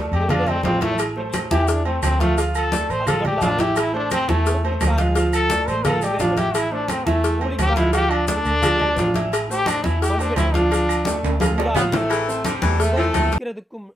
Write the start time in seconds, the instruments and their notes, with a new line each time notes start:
Already playing: upright piano A3 A4 D5
0.12 fingered electric bass F2, trombone G4, high conga, low agogo
0.29 upright piano F3 F4 F5, trombone D4, cowbell, high conga, low conga, low agogo, claves
0.47 upright piano A3 A4 D5, trombone C4, high conga, low conga, low agogo
0.63 fingered electric bass A1, upright piano F3 F4 F5, trombone C4, cowbell, high conga, low timbale
0.81 upright piano E3 E4 E5, trombone A3, cowbell, high conga, low agogo
0.98 cowbell, high conga, low agogo, claves, maracas
1.16 upright piano A3 A4 C5, high conga
1.33 cowbell, high conga, low timbale, low agogo, claves, maracas
1.51 fingered electric bass E2, upright piano E3 E4 E5, trombone G4, high conga, low agogo, maracas
1.68 trombone D4, cowbell, high conga, maracas
1.85 upright piano A3 A4 C5, trombone C4, high conga, low agogo
2.03 fingered electric bass D2, trombone C4, cowbell, high conga, low timbale, low agogo, claves, maracas
2.20 upright piano F3 F4 F5, trombone A3, cowbell, high conga, maracas
2.38 upright piano F3 F4 F5, cowbell, low agogo, maracas
2.55 trombone A4, high conga, low agogo, claves, maracas
2.72 upright piano A3 A4 D5, cowbell, high conga, low timbale, maracas
2.89 fingered electric bass A1, trombone C5, high conga, low agogo, maracas
3.07 upright piano F3 F4 F5, trombone A4, cowbell, high conga, low conga, low agogo, claves, maracas
3.25 upright piano A3 A4 D5, trombone G4, high conga, low conga, low agogo
3.41 fingered electric bass A1, upright piano F3 F4 F5, trombone D4, cowbell, high conga, low timbale, maracas
3.59 upright piano E3 E4 E5, trombone G4, cowbell, high conga, low agogo, maracas
3.76 trombone E4, cowbell, high conga, low agogo, claves, maracas
3.93 upright piano A3 A4 C5, trombone D4, high conga
4.11 trombone C4, cowbell, high conga, low timbale, low agogo, claves, maracas
4.28 fingered electric bass E2, upright piano E3 E4 E5, trombone A3, high conga, low agogo, maracas
4.46 cowbell, high conga, maracas
4.63 upright piano A3 A4 C5, high conga, low agogo
4.81 fingered electric bass D2, cowbell, high conga, low timbale, low agogo, claves, maracas
4.98 upright piano F3 F4 F5, cowbell, high conga, maracas
5.15 upright piano F3 F4 F5, cowbell, low agogo, maracas
5.33 trombone A4, high conga, low agogo, claves, maracas
5.50 upright piano A3 A4 D5, cowbell, high conga, low timbale, maracas
5.68 fingered electric bass A1, trombone C5, high conga, low agogo, maracas
5.85 upright piano F3 F4 F5, trombone A4, cowbell, high conga, low conga, low agogo, claves, maracas
6.02 upright piano A3 A4 D5, trombone G4, high conga, low agogo, maracas
6.19 fingered electric bass A1, upright piano F3 F4 F5, trombone D4, cowbell, high conga, low timbale, maracas
6.37 upright piano E3 E4 E5, trombone G4, cowbell, high conga, low agogo, maracas
6.54 trombone E4, cowbell, high conga, low agogo, claves, maracas
6.71 upright piano A3 A4 C5, trombone D4, high conga
6.88 trombone C4, cowbell, high conga, low timbale, low agogo, claves, maracas
7.06 fingered electric bass E2, upright piano E3 E4 E5, trombone A3, high conga, low agogo, maracas
7.24 cowbell, high conga, maracas
7.41 upright piano A3 A4 C5, high conga, low agogo
7.59 fingered electric bass D2, trombone G4, cowbell, high conga, low timbale, low agogo, claves, maracas
7.76 upright piano F3 F4 F5, trombone E4, cowbell, high conga, maracas
7.93 upright piano F3 F4 F5, trombone G4, cowbell, low agogo, maracas
8.10 trombone D4, high conga, low agogo, claves
8.28 upright piano A3 A4 D5, trombone D4, cowbell, high conga, low timbale, maracas
8.45 fingered electric bass D2, high conga, low agogo, maracas
8.62 upright piano F3 F4 F5, cowbell, high conga, low conga, low agogo, claves, maracas
8.79 upright piano A3 A4 D5, high conga, low conga, low agogo
8.97 fingered electric bass A1, upright piano F3 F4 F5, cowbell, high conga, low timbale, maracas
9.14 upright piano E3 E4 E5, cowbell, high conga, low agogo, maracas
9.32 cowbell, high conga, low agogo, claves, maracas
9.49 upright piano A3 A4 C5, trombone G4, high conga, maracas
9.66 trombone D4, cowbell, high conga, low timbale, low agogo, claves, maracas
9.84 fingered electric bass E2, upright piano E3 E4 E5, trombone E4, high conga, low agogo, maracas
10.02 trombone G4, cowbell, high conga, maracas
10.19 upright piano A3 A4 C5, trombone D4, high conga, low agogo, maracas
10.36 fingered electric bass D2, trombone E4, cowbell, high conga, low timbale, low agogo, claves, maracas
10.54 upright piano F3 F4 F5, trombone D4, cowbell, high conga, maracas
10.71 upright piano F3 F4 F5, cowbell, high conga, low agogo, maracas
10.88 high conga, low agogo, claves, maracas
11.05 upright piano A3 A4 D5, cowbell, high conga, high timbale, maracas
11.23 fingered electric bass D2, high conga, high timbale, low agogo, maracas
11.40 upright piano F3 F4 F5, cowbell, high conga, high timbale, low agogo, claves, maracas
11.58 upright piano A3 A4 D5, high bongo, low timbale, low agogo
11.75 fingered electric bass A1, upright piano F3 F4 F5, horn section B3, cowbell, high bongo, low conga, low timbale, maracas
11.92 horn section C3 E3 A3, upright piano E3 E4 E5, cowbell, low bongo, low conga, low timbale, low agogo, maracas
12.10 baritone saxophone E3, cowbell, high conga, low agogo, maracas
12.28 upright piano C4 C5 C6, high conga, maracas
12.45 horn section C3 E3 G3, baritone saxophone D3, cowbell, high conga, low timbale, low agogo, maracas
12.62 fingered electric bass E2, baritone saxophone E3, upright piano A3 A4 A5, high conga, low agogo, maracas
12.79 horn section C3 E3 A3, cowbell, high conga, maracas
12.96 horn section C3 E3 A3, upright piano E3 E4 E5, baritone saxophone F3, high conga, low agogo
13.14 fingered electric bass D2, baritone saxophone A3, cowbell, high conga, low timbale, low agogo, maracas
13.32 horn section F3 A3 D4, upright piano A3 A4 A5, cowbell, high conga, maracas